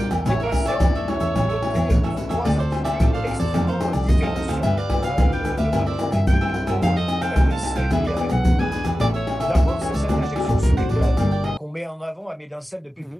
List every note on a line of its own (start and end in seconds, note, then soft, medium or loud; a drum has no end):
0.00 0.24 A#2 medium
0.00 0.14 G3 medium
0.00 0.14 D4 medium
0.00 0.11 F4 soft
0.00 0.14 F4 medium
0.00 0.11 A#4 medium
0.00 0.11 D5 medium
0.00 0.12 G5 medium
0.11 0.23 E2 medium
0.11 0.25 A#4 soft
0.11 0.25 D5 medium
0.11 0.24 G5 medium
0.11 pandeiro medium
0.11 tamborim medium
0.11 shaker medium
0.26 0.72 A1 loud
0.26 0.78 A2 medium
0.26 0.42 A3 medium
0.26 0.42 C#4 medium
0.26 0.39 E4 soft
0.26 0.43 E4 medium
0.26 0.39 A4 medium
0.26 0.39 C#5 medium
0.26 0.40 C#5 medium
0.26 0.39 E5 medium
0.26 pandeiro medium
0.26 tamborim medium
0.26 shaker medium
0.26 surdo medium
0.40 0.52 A4 medium
0.40 0.67 A#4 medium
0.40 0.52 C#5 medium
0.40 0.53 E5 medium
0.40 pandeiro soft
0.40 shaker soft
0.52 0.76 A3 soft
0.52 0.76 C#4 medium
0.52 0.77 E4 medium
0.52 muted cavaquinho stroke soft
0.52 pandeiro medium
0.52 tamborim medium
0.52 shaker medium
0.52 surdo medium
0.66 0.79 A4 medium
0.66 0.79 C#5 medium
0.66 1.11 D5 medium
0.66 0.79 E5 medium
0.66 pandeiro medium
0.66 tamborim medium
0.66 shaker medium
0.80 1.16 E2 medium
0.80 1.33 E3 medium
0.80 1.04 A3 medium
0.80 1.04 C#4 medium
0.80 0.93 E4 soft
0.80 1.04 E4 medium
0.80 0.93 A4 soft
0.80 0.94 C#5 medium
0.80 0.94 E5 medium
0.80 pandeiro medium
0.80 tamborim medium
0.80 shaker medium
0.80 surdo loud
0.95 1.21 A4 medium
0.95 1.20 C#5 medium
0.95 1.19 E5 medium
0.95 pandeiro soft
0.95 shaker soft
1.08 1.43 A3 medium
1.08 1.43 C#4 medium
1.08 1.44 E4 medium
1.08 2.18 C#5 medium
1.08 pandeiro medium
1.08 tamborim medium
1.20 1.35 E2 medium
1.20 1.35 A4 medium
1.20 1.34 C#5 medium
1.20 1.34 E5 medium
1.20 pandeiro medium
1.20 shaker medium
1.36 1.71 A1 loud
1.36 1.88 A2 medium
1.36 1.48 E4 soft
1.36 1.49 A4 medium
1.36 1.49 C#5 medium
1.36 1.48 E5 medium
1.36 pandeiro medium
1.36 tamborim medium
1.36 shaker medium
1.36 surdo medium
1.49 1.61 A4 medium
1.49 1.61 C#5 medium
1.49 1.61 E5 medium
1.49 pandeiro soft
1.49 shaker soft
1.62 1.89 A3 medium
1.62 1.89 C#4 medium
1.62 1.89 E4 medium
1.62 muted cavaquinho stroke soft
1.62 pandeiro medium
1.62 tamborim medium
1.75 1.88 E2 medium
1.75 pandeiro medium
1.75 tamborim medium
1.75 shaker medium
1.90 2.26 A1 medium
1.90 2.43 E3 medium
1.90 pandeiro medium
1.90 shaker medium
1.90 surdo loud
2.03 2.14 A3 medium
2.03 2.14 C#4 medium
2.03 2.14 E4 medium
2.03 2.15 A4 medium
2.03 2.17 C#5 medium
2.03 2.16 E5 medium
2.03 pandeiro soft
2.03 tamborim medium
2.03 shaker soft
2.16 2.34 A3 medium
2.16 2.34 C#4 medium
2.16 2.29 E4 soft
2.16 2.34 E4 medium
2.16 2.30 A4 medium
2.16 2.28 C#5 medium
2.16 2.28 E5 medium
2.16 pandeiro medium
2.16 shaker medium
2.29 2.43 E2 medium
2.29 2.44 A4 medium
2.29 2.43 C#5 medium
2.29 2.43 E5 medium
2.29 pandeiro medium
2.29 tamborim medium
2.29 shaker medium
2.44 2.92 D2 loud
2.44 2.97 D3 medium
2.44 2.96 C4 medium
2.44 2.58 F4 medium
2.44 2.96 F4 soft
2.44 2.58 A4 medium
2.44 2.96 A4 medium
2.44 2.58 C5 medium
2.44 2.57 D5 medium
2.44 pandeiro medium
2.44 tamborim medium
2.44 shaker medium
2.44 surdo medium
2.59 2.71 A4 soft
2.59 2.72 C5 medium
2.59 2.83 C5 medium
2.59 2.71 D5 medium
2.59 pandeiro soft
2.59 shaker soft
2.72 muted cavaquinho stroke soft
2.72 pandeiro medium
2.72 tamborim medium
2.84 2.99 A4 medium
2.84 2.98 C5 medium
2.84 2.98 D5 medium
2.84 3.10 E5 medium
2.84 pandeiro medium
2.84 tamborim medium
2.84 shaker medium
3.00 3.35 A1 medium
3.00 3.52 A2 medium
3.00 3.16 C4 medium
3.00 3.13 F4 soft
3.00 3.16 F4 medium
3.00 3.13 A4 medium
3.00 3.16 A4 medium
3.00 3.13 C5 medium
3.00 3.13 D5 medium
3.00 pandeiro medium
3.00 tamborim medium
3.00 shaker medium
3.00 surdo loud
3.13 3.40 A4 medium
3.13 3.39 C5 medium
3.13 3.38 D5 medium
3.13 3.39 F5 medium
3.13 pandeiro soft
3.13 shaker soft
3.27 3.45 C4 medium
3.27 3.45 F4 medium
3.27 3.45 A4 medium
3.27 pandeiro medium
3.27 tamborim medium
3.27 shaker medium
3.39 3.54 E2 medium
3.39 3.52 A4 medium
3.39 3.53 C5 medium
3.39 3.53 D5 medium
3.39 3.66 D5 medium
3.39 pandeiro medium
3.39 shaker medium
3.53 3.89 F2 loud
3.53 4.06 F3 medium
3.53 3.70 C4 medium
3.53 3.66 D#4 soft
3.53 3.71 D#4 medium
3.53 3.67 A4 soft
3.53 3.71 A4 medium
3.53 3.67 C5 medium
3.53 3.66 F5 medium
3.53 pandeiro medium
3.53 tamborim medium
3.53 shaker medium
3.53 surdo medium
3.67 3.80 A4 soft
3.67 3.81 C5 medium
3.67 3.95 C5 medium
3.67 3.80 F5 medium
3.67 pandeiro soft
3.67 shaker soft
3.80 4.18 C4 medium
3.80 4.18 D#4 medium
3.80 4.18 A4 medium
3.80 muted cavaquinho stroke soft
3.80 pandeiro medium
3.80 tamborim medium
3.80 shaker medium
3.93 4.06 C2 medium
3.93 4.10 D5 medium
3.93 pandeiro medium
3.93 tamborim medium
3.93 shaker medium
4.08 4.44 F2 medium
4.08 4.61 C3 medium
4.08 4.50 D#5 medium
4.08 pandeiro medium
4.08 shaker medium
4.08 surdo loud
4.22 4.32 C4 medium
4.22 4.33 D#4 medium
4.22 4.34 A4 medium
4.22 4.33 A4 medium
4.22 4.34 C5 medium
4.22 4.35 F5 medium
4.22 pandeiro soft
4.22 tamborim medium
4.22 shaker soft
4.34 4.59 C4 medium
4.34 4.48 D#4 medium
4.34 4.60 D#4 medium
4.34 4.48 A4 medium
4.34 4.59 A4 medium
4.34 4.48 C5 medium
4.34 4.47 F5 medium
4.34 pandeiro medium
4.34 shaker medium
4.48 4.61 D2 medium
4.48 4.62 A4 medium
4.48 4.62 C5 medium
4.48 4.61 F5 medium
4.48 pandeiro medium
4.48 tamborim medium
4.48 shaker medium
4.63 5.10 G2 loud
4.63 5.16 G3 medium
4.63 4.76 D4 soft
4.63 4.80 D4 medium
4.63 4.80 F4 medium
4.63 4.76 G4 medium
4.63 4.76 B4 medium
4.63 4.80 B4 medium
4.63 4.79 E5 loud
4.63 4.76 F5 medium
4.63 pandeiro medium
4.63 tamborim medium
4.63 shaker medium
4.63 surdo medium
4.77 4.89 G4 medium
4.77 4.89 B4 medium
4.77 5.03 D5 medium
4.77 4.89 F5 medium
4.77 pandeiro soft
4.77 shaker soft
4.90 5.07 D4 soft
4.90 5.07 F4 medium
4.90 5.07 B4 medium
4.90 muted cavaquinho stroke soft
4.90 pandeiro medium
4.90 tamborim medium
4.90 surdo medium
5.02 5.17 G4 medium
5.02 5.16 B4 medium
5.02 5.16 F5 medium
5.02 5.29 F5 medium
5.02 pandeiro medium
5.02 tamborim medium
5.02 shaker medium
5.18 5.53 D2 medium
5.18 5.70 D3 medium
5.18 5.30 D4 medium
5.18 5.41 D4 medium
5.18 5.42 F4 medium
5.18 5.31 G4 medium
5.18 5.31 B4 soft
5.18 5.42 B4 medium
5.18 5.31 F5 medium
5.18 pandeiro medium
5.18 tamborim medium
5.18 shaker medium
5.18 surdo loud
5.32 5.58 G4 medium
5.32 5.58 B4 medium
5.32 5.57 F5 medium
5.32 5.58 G5 medium
5.32 pandeiro soft
5.32 shaker soft
5.45 5.61 D4 medium
5.45 5.61 F4 medium
5.45 5.61 B4 medium
5.45 pandeiro medium
5.45 tamborim medium
5.45 shaker medium
5.58 5.72 D2 medium
5.58 5.72 G4 medium
5.58 5.72 B4 medium
5.58 5.88 E5 medium
5.58 5.71 F5 medium
5.58 pandeiro medium
5.58 shaker medium
5.72 6.08 G2 medium
5.72 6.25 G3 medium
5.72 5.96 C4 medium
5.72 5.85 E4 soft
5.72 5.96 E4 medium
5.72 5.85 A#4 medium
5.72 5.96 A#4 medium
5.72 5.86 C5 medium
5.72 5.86 E5 medium
5.72 pandeiro medium
5.72 tamborim medium
5.72 shaker medium
5.72 surdo medium
5.86 5.99 A#4 medium
5.86 6.00 C5 medium
5.86 6.12 D5 medium
5.86 5.99 E5 medium
5.86 pandeiro soft
5.86 shaker soft
5.99 6.37 C4 medium
5.99 6.37 E4 medium
5.99 6.37 A#4 medium
5.99 muted cavaquinho stroke soft
5.99 pandeiro medium
5.99 tamborim medium
5.99 shaker medium
6.12 6.25 G2 loud
6.12 6.26 E5 medium
6.12 pandeiro medium
6.12 tamborim medium
6.12 shaker medium
6.27 6.63 G2 medium
6.27 6.79 G3 medium
6.27 6.65 G5 loud
6.27 pandeiro medium
6.27 shaker medium
6.27 surdo loud
6.41 6.77 C4 medium
6.41 6.78 E4 medium
6.41 6.78 A#4 medium
6.41 6.54 A#4 medium
6.41 6.54 C5 medium
6.41 6.54 E5 medium
6.41 pandeiro soft
6.41 tamborim medium
6.41 shaker soft
6.54 6.67 E4 soft
6.54 6.67 A#4 medium
6.54 6.68 C5 medium
6.54 6.67 E5 medium
6.54 pandeiro medium
6.67 6.79 G2 medium
6.67 6.81 A#4 medium
6.67 6.81 C5 medium
6.67 6.81 E5 medium
6.67 pandeiro medium
6.67 tamborim medium
6.67 shaker medium
6.81 7.28 F2 loud
6.81 7.33 F3 medium
6.81 6.98 C4 medium
6.81 6.98 D#4 medium
6.81 6.95 D#4 medium
6.81 6.98 A4 medium
6.81 6.95 A4 medium
6.81 6.95 C5 medium
6.81 6.98 F5 loud
6.81 6.95 F5 medium
6.81 pandeiro medium
6.81 tamborim medium
6.81 shaker medium
6.81 surdo medium
6.96 7.08 A4 soft
6.96 7.08 C5 medium
6.96 7.23 D#5 loud
6.96 7.09 F5 medium
6.96 pandeiro soft
6.96 shaker soft
7.08 7.31 C4 medium
7.08 7.31 D#4 medium
7.08 7.32 A4 medium
7.08 muted cavaquinho stroke soft
7.08 pandeiro medium
7.08 tamborim medium
7.08 shaker medium
7.21 7.35 A4 medium
7.21 7.35 C5 medium
7.21 7.35 F5 medium
7.21 7.49 G5 loud
7.21 pandeiro medium
7.21 tamborim medium
7.21 shaker medium
7.36 7.72 C2 medium
7.36 7.88 C3 medium
7.36 7.59 C4 medium
7.36 7.49 D#4 medium
7.36 7.59 D#4 medium
7.36 7.49 A4 medium
7.36 7.60 A4 medium
7.36 7.49 C5 medium
7.36 7.50 F5 medium
7.36 pandeiro medium
7.36 tamborim medium
7.36 shaker medium
7.36 surdo loud
7.50 7.76 A4 medium
7.50 7.75 C5 medium
7.50 7.75 F5 medium
7.50 7.78 A5 medium
7.50 pandeiro soft
7.50 shaker soft
7.63 7.81 C4 medium
7.63 7.81 D#4 medium
7.63 7.81 A4 medium
7.63 pandeiro medium
7.63 tamborim medium
7.75 7.91 C2 medium
7.75 7.90 A4 medium
7.75 7.89 C5 medium
7.75 7.89 F5 medium
7.75 7.91 G5 loud
7.75 pandeiro medium
7.75 shaker medium
7.91 8.26 E2 medium
7.91 8.43 E3 medium
7.91 8.07 B3 medium
7.91 8.07 D4 medium
7.91 8.04 E4 medium
7.91 8.07 G#4 medium
7.91 8.04 G#4 soft
7.91 8.05 B4 medium
7.91 8.05 D5 medium
7.91 8.08 E5 loud
7.91 pandeiro medium
7.91 tamborim medium
7.91 shaker medium
7.91 surdo medium
8.04 8.18 B4 medium
8.04 8.18 D5 medium
8.04 8.33 D5 medium
8.04 pandeiro soft
8.04 shaker soft
8.08 8.18 G#4 soft
8.17 8.54 B3 medium
8.17 8.54 D4 medium
8.17 8.55 G#4 medium
8.17 muted cavaquinho stroke soft
8.17 pandeiro medium
8.17 tamborim medium
8.17 shaker medium
8.30 8.43 B1 loud
8.30 8.61 F#5 loud
8.30 pandeiro medium
8.30 tamborim medium
8.30 shaker medium
8.45 8.81 E2 medium
8.45 8.97 B2 medium
8.45 pandeiro medium
8.45 shaker medium
8.45 surdo loud
8.59 8.69 B3 medium
8.59 8.69 D4 medium
8.59 8.69 G#4 medium
8.59 8.70 G#4 medium
8.59 8.71 B4 medium
8.59 8.72 D5 medium
8.59 8.87 G#5 medium
8.59 pandeiro soft
8.59 tamborim medium
8.59 shaker soft
8.71 8.89 B3 medium
8.71 8.89 D4 medium
8.71 8.85 E4 soft
8.71 8.85 G#4 medium
8.71 8.89 G#4 medium
8.71 8.85 B4 medium
8.71 8.84 D5 medium
8.71 pandeiro medium
8.71 shaker medium
8.85 8.97 E2 medium
8.85 8.99 G#4 medium
8.85 8.99 B4 medium
8.85 8.98 D5 medium
8.85 pandeiro medium
8.85 tamborim medium
8.85 shaker medium
9.00 9.46 A1 loud
9.00 9.52 A3 medium
9.00 9.23 C#4 soft
9.00 9.13 E4 medium
9.00 9.23 E4 medium
9.00 9.13 A4 medium
9.00 9.23 A4 medium
9.00 9.13 C#5 medium
9.00 9.07 D5 medium
9.00 9.13 E5 medium
9.00 pandeiro medium
9.00 tamborim medium
9.00 shaker medium
9.00 surdo medium
9.14 9.27 A4 soft
9.14 9.40 C#5 medium
9.14 9.27 C#5 medium
9.14 9.26 E5 medium
9.14 pandeiro soft
9.14 shaker soft
9.27 9.43 C#4 medium
9.27 9.43 E4 medium
9.27 9.43 A4 medium
9.27 muted cavaquinho stroke soft
9.27 pandeiro medium
9.27 tamborim medium
9.40 9.53 A4 medium
9.40 9.53 C#5 medium
9.40 9.53 E5 medium
9.40 9.84 E5 loud
9.40 pandeiro medium
9.40 tamborim medium
9.40 shaker medium
9.54 9.89 E2 medium
9.54 10.06 E3 medium
9.54 9.77 C#4 medium
9.54 9.67 E4 soft
9.54 9.77 E4 medium
9.54 9.67 A4 medium
9.54 9.78 A4 medium
9.54 9.68 C#5 medium
9.54 9.66 E5 medium
9.54 pandeiro medium
9.54 tamborim medium
9.54 shaker medium
9.54 surdo loud
9.68 9.93 A4 medium
9.68 9.93 C#5 medium
9.68 9.92 E5 medium
9.68 pandeiro soft
9.68 shaker soft
9.81 10.07 C#4 medium
9.81 10.07 E4 medium
9.81 10.07 A4 medium
9.81 9.96 C#5 medium
9.81 pandeiro medium
9.81 tamborim medium
9.81 shaker medium
9.93 10.08 C#2 medium
9.93 10.07 A4 medium
9.93 10.07 C#5 medium
9.93 10.62 D5 medium
9.93 10.07 E5 medium
9.93 pandeiro medium
9.93 shaker medium
10.08 10.43 D2 medium
10.08 10.61 D3 medium
10.08 10.25 C4 medium
10.08 10.21 D4 soft
10.08 10.26 F#4 medium
10.08 10.26 A4 medium
10.08 10.21 C5 medium
10.08 10.21 D5 medium
10.08 10.21 F#5 medium
10.08 pandeiro medium
10.08 tamborim medium
10.08 shaker medium
10.08 surdo medium
10.22 10.34 C5 soft
10.22 10.34 D5 medium
10.22 10.34 F#5 medium
10.22 pandeiro soft
10.22 shaker soft
10.35 10.46 C4 medium
10.35 10.46 F#4 medium
10.35 10.46 A4 medium
10.35 muted cavaquinho stroke soft
10.35 pandeiro medium
10.35 tamborim medium
10.45 10.60 A1 loud
10.45 pandeiro medium
10.45 tamborim medium
10.45 shaker medium
10.49 10.72 C4 medium
10.49 10.73 F#4 medium
10.49 10.73 A4 medium
10.54 surdo medium
10.63 10.88 C2 medium
10.63 11.16 A2 medium
10.63 10.76 A#4 medium
10.63 pandeiro medium
10.63 shaker medium
10.63 surdo loud
10.72 surdo medium
10.77 11.14 C4 medium
10.77 11.15 F#4 medium
10.77 11.15 A4 medium
10.77 10.91 C5 medium
10.77 10.89 C5 medium
10.77 10.90 D5 medium
10.77 10.90 F#5 medium
10.77 pandeiro soft
10.77 shaker soft
10.81 surdo medium
10.89 11.15 A1 medium
10.89 11.03 D4 medium
10.89 11.03 C5 medium
10.89 11.46 D5 medium
10.89 11.03 D5 medium
10.89 11.02 F#5 medium
10.89 pandeiro medium
10.99 11.16 F#5 medium
10.99 pandeiro medium
10.99 shaker medium
10.99 surdo medium
11.04 11.17 C5 soft
11.04 11.17 D5 medium
11.09 surdo medium
11.17 11.53 G1 loud
11.17 11.57 G3 soft
11.17 11.55 A#3 medium
11.17 11.30 D4 soft
11.17 11.55 D4 soft
11.17 11.31 A#4 medium
11.17 11.56 A#4 medium
11.17 11.31 D5 medium
11.17 11.31 G5 medium
11.17 pandeiro medium
11.17 tamborim medium
11.17 shaker medium
11.17 surdo soft
11.31 11.44 A#4 soft
11.31 11.44 D5 medium
11.31 11.44 G5 medium
11.31 pandeiro soft
11.31 shaker soft
11.44 11.57 D#5 medium
11.44 pandeiro medium
11.44 tamborim medium